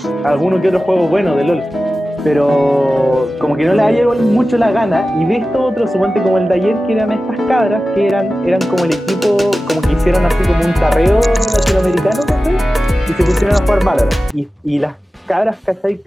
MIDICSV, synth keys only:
0, 0, Header, 1, 2, 480
1, 0, Start_track
1, 0, Key_signature, 4, "major"
1, 0, Tempo, 612245
1, 29, Time_signature, 4, 2, 24, 8
1, 11215, End_track
2, 0, Start_track
2, 0, Title_t, "Synth keys"
2, 0, Program_c, 0, 88
2, 28, Note_on_c, 0, 56, 97
2, 29, Note_on_c, 0, 59, 89
2, 31, Note_on_c, 0, 63, 90
2, 32, Note_on_c, 0, 64, 108
2, 369, Note_off_c, 0, 56, 0
2, 369, Note_off_c, 0, 59, 0
2, 370, Note_off_c, 0, 63, 0
2, 371, Note_off_c, 0, 64, 0
2, 399, Note_on_c, 0, 56, 79
2, 401, Note_on_c, 0, 59, 72
2, 402, Note_on_c, 0, 63, 71
2, 404, Note_on_c, 0, 64, 88
2, 573, Note_off_c, 0, 56, 0
2, 574, Note_off_c, 0, 59, 0
2, 575, Note_off_c, 0, 63, 0
2, 576, Note_off_c, 0, 64, 0
2, 748, Note_on_c, 0, 56, 80
2, 749, Note_on_c, 0, 59, 69
2, 752, Note_on_c, 0, 63, 74
2, 753, Note_on_c, 0, 64, 85
2, 934, Note_off_c, 0, 56, 0
2, 934, Note_off_c, 0, 59, 0
2, 936, Note_off_c, 0, 63, 0
2, 936, Note_off_c, 0, 64, 0
2, 986, Note_on_c, 0, 56, 89
2, 988, Note_on_c, 0, 59, 83
2, 989, Note_on_c, 0, 63, 84
2, 992, Note_on_c, 0, 64, 101
2, 1173, Note_off_c, 0, 56, 0
2, 1174, Note_off_c, 0, 59, 0
2, 1175, Note_off_c, 0, 63, 0
2, 1176, Note_off_c, 0, 64, 0
2, 1358, Note_on_c, 0, 56, 82
2, 1360, Note_on_c, 0, 59, 73
2, 1361, Note_on_c, 0, 63, 73
2, 1363, Note_on_c, 0, 64, 88
2, 1533, Note_off_c, 0, 56, 0
2, 1534, Note_off_c, 0, 59, 0
2, 1534, Note_off_c, 0, 63, 0
2, 1535, Note_off_c, 0, 64, 0
2, 1707, Note_on_c, 0, 56, 80
2, 1709, Note_on_c, 0, 59, 75
2, 1711, Note_on_c, 0, 63, 75
2, 1712, Note_on_c, 0, 64, 86
2, 1894, Note_off_c, 0, 56, 0
2, 1894, Note_off_c, 0, 59, 0
2, 1895, Note_off_c, 0, 63, 0
2, 1896, Note_off_c, 0, 64, 0
2, 1946, Note_on_c, 0, 51, 98
2, 1946, Note_on_c, 0, 59, 91
2, 1948, Note_on_c, 0, 61, 88
2, 1949, Note_on_c, 0, 63, 89
2, 1951, Note_on_c, 0, 66, 109
2, 2288, Note_off_c, 0, 51, 0
2, 2288, Note_off_c, 0, 59, 0
2, 2289, Note_off_c, 0, 61, 0
2, 2290, Note_off_c, 0, 63, 0
2, 2290, Note_off_c, 0, 66, 0
2, 2317, Note_on_c, 0, 51, 78
2, 2318, Note_on_c, 0, 59, 71
2, 2319, Note_on_c, 0, 61, 72
2, 2321, Note_on_c, 0, 63, 72
2, 2322, Note_on_c, 0, 66, 92
2, 2492, Note_off_c, 0, 51, 0
2, 2493, Note_off_c, 0, 59, 0
2, 2493, Note_off_c, 0, 61, 0
2, 2494, Note_off_c, 0, 63, 0
2, 2495, Note_off_c, 0, 66, 0
2, 2666, Note_on_c, 0, 51, 75
2, 2667, Note_on_c, 0, 59, 73
2, 2668, Note_on_c, 0, 61, 70
2, 2669, Note_on_c, 0, 63, 73
2, 2671, Note_on_c, 0, 66, 91
2, 2853, Note_off_c, 0, 51, 0
2, 2853, Note_off_c, 0, 59, 0
2, 2854, Note_off_c, 0, 61, 0
2, 2855, Note_off_c, 0, 63, 0
2, 2855, Note_off_c, 0, 66, 0
2, 2906, Note_on_c, 0, 51, 93
2, 2907, Note_on_c, 0, 59, 86
2, 2908, Note_on_c, 0, 61, 85
2, 2909, Note_on_c, 0, 63, 85
2, 2911, Note_on_c, 0, 66, 100
2, 3093, Note_off_c, 0, 51, 0
2, 3094, Note_off_c, 0, 59, 0
2, 3094, Note_off_c, 0, 61, 0
2, 3095, Note_off_c, 0, 63, 0
2, 3095, Note_off_c, 0, 66, 0
2, 3277, Note_on_c, 0, 51, 81
2, 3278, Note_on_c, 0, 59, 75
2, 3280, Note_on_c, 0, 61, 75
2, 3281, Note_on_c, 0, 63, 74
2, 3281, Note_on_c, 0, 66, 90
2, 3452, Note_off_c, 0, 51, 0
2, 3453, Note_off_c, 0, 59, 0
2, 3454, Note_off_c, 0, 61, 0
2, 3454, Note_off_c, 0, 63, 0
2, 3454, Note_off_c, 0, 66, 0
2, 3628, Note_on_c, 0, 59, 82
2, 3629, Note_on_c, 0, 62, 74
2, 3631, Note_on_c, 0, 66, 72
2, 3632, Note_on_c, 0, 67, 88
2, 3814, Note_off_c, 0, 59, 0
2, 3814, Note_off_c, 0, 62, 0
2, 3815, Note_off_c, 0, 66, 0
2, 3816, Note_off_c, 0, 67, 0
2, 3868, Note_on_c, 0, 59, 99
2, 3869, Note_on_c, 0, 62, 88
2, 3873, Note_on_c, 0, 67, 113
2, 4209, Note_off_c, 0, 59, 0
2, 4209, Note_off_c, 0, 62, 0
2, 4211, Note_off_c, 0, 67, 0
2, 4239, Note_on_c, 0, 59, 82
2, 4241, Note_on_c, 0, 62, 73
2, 4243, Note_on_c, 0, 66, 72
2, 4244, Note_on_c, 0, 67, 85
2, 4413, Note_off_c, 0, 59, 0
2, 4414, Note_off_c, 0, 62, 0
2, 4415, Note_off_c, 0, 66, 0
2, 4416, Note_off_c, 0, 67, 0
2, 4586, Note_on_c, 0, 59, 80
2, 4588, Note_on_c, 0, 62, 70
2, 4589, Note_on_c, 0, 66, 68
2, 4591, Note_on_c, 0, 67, 87
2, 4773, Note_off_c, 0, 59, 0
2, 4774, Note_off_c, 0, 62, 0
2, 4775, Note_off_c, 0, 66, 0
2, 4775, Note_off_c, 0, 67, 0
2, 4826, Note_on_c, 0, 59, 98
2, 4828, Note_on_c, 0, 62, 88
2, 4830, Note_on_c, 0, 66, 87
2, 4831, Note_on_c, 0, 67, 107
2, 5013, Note_off_c, 0, 59, 0
2, 5014, Note_off_c, 0, 62, 0
2, 5015, Note_off_c, 0, 66, 0
2, 5016, Note_off_c, 0, 67, 0
2, 5201, Note_on_c, 0, 59, 80
2, 5203, Note_on_c, 0, 62, 71
2, 5205, Note_on_c, 0, 66, 73
2, 5206, Note_on_c, 0, 67, 84
2, 5374, Note_off_c, 0, 59, 0
2, 5375, Note_off_c, 0, 62, 0
2, 5376, Note_off_c, 0, 66, 0
2, 5377, Note_off_c, 0, 67, 0
2, 5550, Note_on_c, 0, 59, 78
2, 5551, Note_on_c, 0, 61, 74
2, 5553, Note_on_c, 0, 64, 75
2, 5554, Note_on_c, 0, 69, 87
2, 5735, Note_off_c, 0, 59, 0
2, 5735, Note_off_c, 0, 61, 0
2, 5736, Note_off_c, 0, 64, 0
2, 5737, Note_off_c, 0, 69, 0
2, 5788, Note_on_c, 0, 59, 99
2, 5789, Note_on_c, 0, 61, 94
2, 5791, Note_on_c, 0, 64, 90
2, 5793, Note_on_c, 0, 69, 107
2, 6129, Note_off_c, 0, 59, 0
2, 6130, Note_off_c, 0, 61, 0
2, 6130, Note_off_c, 0, 64, 0
2, 6131, Note_off_c, 0, 69, 0
2, 6160, Note_on_c, 0, 59, 82
2, 6161, Note_on_c, 0, 61, 74
2, 6163, Note_on_c, 0, 64, 70
2, 6165, Note_on_c, 0, 69, 88
2, 6334, Note_off_c, 0, 59, 0
2, 6334, Note_off_c, 0, 61, 0
2, 6335, Note_off_c, 0, 64, 0
2, 6336, Note_off_c, 0, 69, 0
2, 6507, Note_on_c, 0, 59, 79
2, 6510, Note_on_c, 0, 61, 75
2, 6511, Note_on_c, 0, 64, 71
2, 6512, Note_on_c, 0, 69, 90
2, 6693, Note_off_c, 0, 59, 0
2, 6695, Note_off_c, 0, 61, 0
2, 6695, Note_off_c, 0, 64, 0
2, 6696, Note_off_c, 0, 69, 0
2, 6747, Note_on_c, 0, 59, 94
2, 6748, Note_on_c, 0, 61, 87
2, 6750, Note_on_c, 0, 64, 80
2, 6752, Note_on_c, 0, 69, 100
2, 6933, Note_off_c, 0, 59, 0
2, 6934, Note_off_c, 0, 61, 0
2, 6935, Note_off_c, 0, 64, 0
2, 6936, Note_off_c, 0, 69, 0
2, 7118, Note_on_c, 0, 59, 79
2, 7120, Note_on_c, 0, 61, 72
2, 7121, Note_on_c, 0, 64, 76
2, 7124, Note_on_c, 0, 69, 89
2, 7293, Note_off_c, 0, 59, 0
2, 7294, Note_off_c, 0, 61, 0
2, 7294, Note_off_c, 0, 64, 0
2, 7296, Note_off_c, 0, 69, 0
2, 7468, Note_on_c, 0, 59, 76
2, 7469, Note_on_c, 0, 61, 72
2, 7471, Note_on_c, 0, 64, 70
2, 7473, Note_on_c, 0, 69, 87
2, 7654, Note_off_c, 0, 59, 0
2, 7655, Note_off_c, 0, 61, 0
2, 7656, Note_off_c, 0, 64, 0
2, 7656, Note_off_c, 0, 69, 0
2, 7708, Note_on_c, 0, 59, 94
2, 7709, Note_on_c, 0, 63, 88
2, 7711, Note_on_c, 0, 52, 90
2, 7712, Note_on_c, 0, 68, 110
2, 8049, Note_off_c, 0, 59, 0
2, 8049, Note_off_c, 0, 63, 0
2, 8050, Note_off_c, 0, 52, 0
2, 8051, Note_off_c, 0, 68, 0
2, 8079, Note_on_c, 0, 59, 75
2, 8081, Note_on_c, 0, 63, 71
2, 8083, Note_on_c, 0, 64, 73
2, 8084, Note_on_c, 0, 68, 90
2, 8253, Note_off_c, 0, 59, 0
2, 8254, Note_off_c, 0, 63, 0
2, 8255, Note_off_c, 0, 64, 0
2, 8256, Note_off_c, 0, 68, 0
2, 8428, Note_on_c, 0, 59, 78
2, 8431, Note_on_c, 0, 63, 72
2, 8432, Note_on_c, 0, 64, 72
2, 8433, Note_on_c, 0, 68, 83
2, 8614, Note_off_c, 0, 59, 0
2, 8615, Note_off_c, 0, 63, 0
2, 8616, Note_off_c, 0, 64, 0
2, 8617, Note_off_c, 0, 68, 0
2, 8666, Note_on_c, 0, 59, 92
2, 8669, Note_on_c, 0, 63, 82
2, 8671, Note_on_c, 0, 64, 82
2, 8673, Note_on_c, 0, 68, 100
2, 8853, Note_off_c, 0, 59, 0
2, 8854, Note_off_c, 0, 63, 0
2, 8855, Note_off_c, 0, 64, 0
2, 8856, Note_off_c, 0, 68, 0
2, 9039, Note_on_c, 0, 59, 79
2, 9040, Note_on_c, 0, 63, 70
2, 9042, Note_on_c, 0, 52, 72
2, 9044, Note_on_c, 0, 68, 89
2, 9362, Note_off_c, 0, 59, 0
2, 9363, Note_off_c, 0, 63, 0
2, 9364, Note_off_c, 0, 52, 0
2, 9364, Note_off_c, 0, 68, 0
2, 9388, Note_on_c, 0, 59, 83
2, 9389, Note_on_c, 0, 63, 73
2, 9392, Note_on_c, 0, 64, 73
2, 9392, Note_on_c, 0, 68, 88
2, 9611, Note_off_c, 0, 59, 0
2, 9612, Note_off_c, 0, 63, 0
2, 9613, Note_off_c, 0, 64, 0
2, 9613, Note_off_c, 0, 68, 0
2, 9629, Note_on_c, 0, 59, 98
2, 9629, Note_on_c, 0, 61, 91
2, 9632, Note_on_c, 0, 63, 90
2, 9632, Note_on_c, 0, 66, 102
2, 9969, Note_off_c, 0, 59, 0
2, 9970, Note_off_c, 0, 61, 0
2, 9971, Note_off_c, 0, 63, 0
2, 9971, Note_off_c, 0, 66, 0
2, 10002, Note_on_c, 0, 59, 81
2, 10003, Note_on_c, 0, 61, 74
2, 10005, Note_on_c, 0, 63, 70
2, 10007, Note_on_c, 0, 66, 87
2, 10175, Note_off_c, 0, 59, 0
2, 10175, Note_off_c, 0, 61, 0
2, 10176, Note_off_c, 0, 63, 0
2, 10177, Note_off_c, 0, 66, 0
2, 10350, Note_on_c, 0, 59, 77
2, 10352, Note_on_c, 0, 61, 70
2, 10353, Note_on_c, 0, 63, 71
2, 10354, Note_on_c, 0, 66, 87
2, 10535, Note_off_c, 0, 59, 0
2, 10536, Note_off_c, 0, 61, 0
2, 10536, Note_off_c, 0, 63, 0
2, 10537, Note_off_c, 0, 66, 0
2, 10589, Note_on_c, 0, 59, 91
2, 10591, Note_on_c, 0, 61, 84
2, 10592, Note_on_c, 0, 63, 87
2, 10594, Note_on_c, 0, 66, 100
2, 10774, Note_off_c, 0, 59, 0
2, 10775, Note_off_c, 0, 61, 0
2, 10776, Note_off_c, 0, 63, 0
2, 10777, Note_off_c, 0, 66, 0
2, 10961, Note_on_c, 0, 59, 79
2, 10963, Note_on_c, 0, 61, 71
2, 10964, Note_on_c, 0, 63, 73
2, 10966, Note_on_c, 0, 66, 84
2, 11134, Note_off_c, 0, 59, 0
2, 11135, Note_off_c, 0, 61, 0
2, 11136, Note_off_c, 0, 63, 0
2, 11137, Note_off_c, 0, 66, 0
2, 11215, End_track
0, 0, End_of_file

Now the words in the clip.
alguno que otro juego bueno de LOL. pero como que no le haya mucho la gana y ve esto otro, suponte como el de ayer, que eran estas cabras, que eran, eran como el equipo, como que hicieron así como un tarreo latinoamericano, ¿cachai? Y se pusieron a jugar Valorant. Y, y las cabras, ¿cachai?